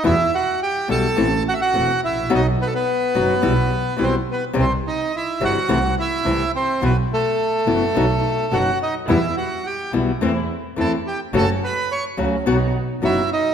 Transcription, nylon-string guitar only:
X:1
M:4/4
L:1/8
Q:1/4=106
K:Em
V:1 name="Nylon-string guitar"
[B,,E,G,B,E] z2 [B,,E,G,B,E] [E,A,CE] z [E,A,CE] z | [B,,F,B,^DF] z2 [B,,F,B,DF] [B,,E,G,B,E] z [B,,E,G,B,E] z | [C,E,G,CE] z2 [C,E,G,CE] [C,E,A,CE] z [C,E,A,CE] z | [B,,E,B,EF] z2 [B,,E,B,EF] [B,,F,B,^DF] z [B,,F,B,DF] z |
[B,,E,G,B,E] z2 [B,,E,G,B,E] [E,A,CE] z [E,A,CE] z | [^C,F,A,^CF] z2 [C,F,A,CF] [B,,F,B,^DF] z [B,,F,B,DF] z |]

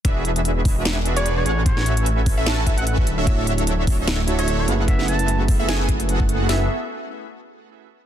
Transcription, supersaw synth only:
X:1
M:4/4
L:1/16
Q:"Swing 16ths" 1/4=149
K:F#m
V:1 name="Supersaw synth"
[DFGBe]2 [DFGBe]4- [DFGBe] [DFGBe]4 [DFGBd]3 [CFABf]2- | [CFABf]2 [CFABe]4- [CFABe] [CFABe] [CFABa] z [CFABe] [CFABe]3 z [DFAce] | [DFAce]2 [DFAce]4- [DFAce] [DFAce]4 [DFAce]3 [B,FGAf]2- | [B,FGAf]2 [B,FGAe]4- [B,FGAe] [B,FGAe] [B,FGAg] z3 [B,FGAf]4 |
[B,FGAe]2 z12 z2 |]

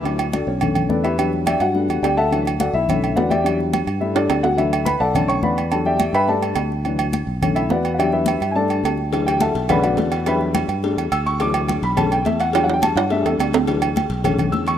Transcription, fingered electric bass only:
X:1
M:4/4
L:1/8
Q:1/4=211
K:D
V:1 name="Fingered electric bass" clef=bass
D,,3 B,,,3 E,,2- | E,,3 G,,2 E,, D,,2- | D,,3 B,,,3 E,,2- | E,,3 G,,3 D,,2- |
D,,3 B,,,3 E,,2- | E,,3 G,,3 D,,2- | D,,3 B,,,3 E,,2- | E,,3 G,,3 D,,2- |
D,,3 B,,,3 E,,2- | E,,3 G,,2 E,, D,,2- | D,,3 B,,,3 E,,2- | E,,3 G,,2 E,, D,,2- |
D,,3 B,,,3 E,,2 |]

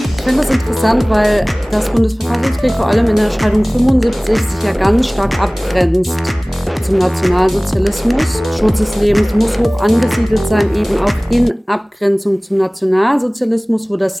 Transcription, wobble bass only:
X:1
M:4/4
L:1/16
Q:"Swing 16ths" 1/4=125
K:Ephr
V:1 name="Wobble bass" clef=bass
z E,,,3 z3 E,,,4 z G,,,4 | z8 z2 F,,,2 z4 | z E,,,3 z3 E,,,4 z G,,,4 | z6 z E,,3 z2 E,,,2 z2 |
z E,,,3 z3 E,,,4 z G,,,4 | z8 z2 F,,,2 z4 |]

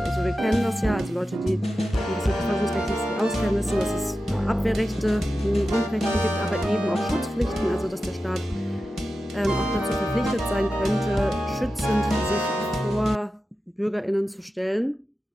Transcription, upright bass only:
X:1
M:4/4
L:1/8
Q:"Swing" 1/4=128
K:Bb
V:1 name="Upright bass" clef=bass
C,, z G,,2 =B,,2 _A,,2 | F,,2 E,,2 D,,2 B,,,2 | _A,,,2 G,,,2 =B,,,2 _D,,2 | E,,2 F,,2 G,,2 E,,2 |
D,, z F,,2 G,, z ^D,,2 | (3C,, B,,, G,,, (3D,, C,, B,,, B,,,2 C,,2 | (3E,, _D,, B,,, D,,2 E,,2 C,,2 |]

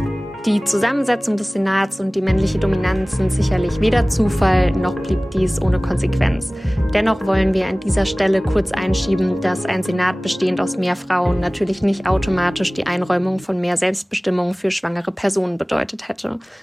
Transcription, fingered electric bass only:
X:1
M:4/4
L:1/16
Q:"Swing 16ths" 1/4=107
K:Db
V:1 name="Fingered electric bass" clef=bass
z16 | A,,,4 z2 C,,4 A,,,3 B,,, A,,,2- | A,,,2 z4 A,,,2 B,,,2 C,,3 z3 | z16 |
z16 | z16 |]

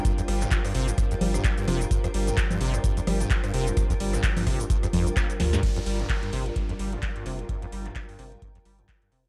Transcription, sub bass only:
X:1
M:4/4
L:1/8
Q:"Swing 16ths" 1/4=129
K:Gm
V:1 name="Sub bass" clef=bass
z G,,, z G,,, G,,, G,,, z F,,, | z G,,, z G,,, G,,, G,,, z F,,, | z G,,, z G,,, G,,, G,,, z D,, | z G,,, z G,,, G,,, G,,, z F,,, |
z G,,, z G,,, G,,, G,,, z F,,, |]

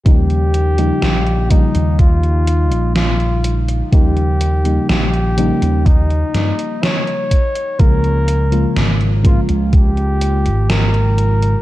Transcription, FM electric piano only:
X:1
M:4/4
L:1/16
Q:1/4=62
K:Ebmix
V:1 name="FM electric piano" clef=bass
[D,F,G,B,E]3 [D,F,G,B,E]3 [D,F,G,B,E]8- [D,F,G,B,E]2 | [D,F,G,B,E]3 [D,F,G,B,E]3 [D,F,G,B,E]8 z2 | [D,F,A,B,F]3 [D,F,A,B,F]3 [D,F,A,B,F]8- [D,F,A,B,F]2 |]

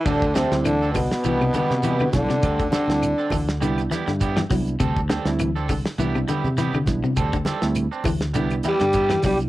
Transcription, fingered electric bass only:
X:1
M:4/4
L:1/16
Q:"Swing 16ths" 1/4=101
K:Clyd
V:1 name="Fingered electric bass" clef=bass
D,,3 D,,3 C,, z C,,2 z C,3 B,,, z | D,,2 z D,,2 z D,,2 C,,2 z G,,3 C,,2 | D,,3 D,,3 C,, z C,,2 z C,3 B,,, z | D,,2 z D,,2 z D,,2 C,,2 z G,,3 C,,2 |]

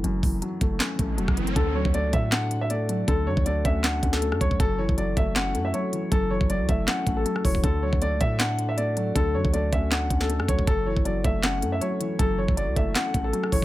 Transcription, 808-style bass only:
X:1
M:4/4
L:1/16
Q:1/4=158
K:Dlyd
V:1 name="808-style bass" clef=bass
F,,,2 F,,,2 z2 F,,,2 z2 A,,,2 E,,, F,,,3 | D,,3 D,,2 C,, A,,8- A,,2 | D,,2 F,, D,,3 D,,4 D,,3 F,, D,,2 | F,,,3 F,,,3 F,,,4 F,,2 z4 |
F,,,3 F,,,2 C,, F,,,2 z2 A,,,2 z2 E,,,2 | D,,3 D,,2 C,, A,,8- A,,2 | D,,2 F,, D,,3 D,,4 D,,3 F,, D,,2 | F,,,3 F,,,3 F,,,4 F,,2 z4 |
F,,,3 F,,,2 C,, F,,,2 z2 A,,,2 z2 E,,,2 |]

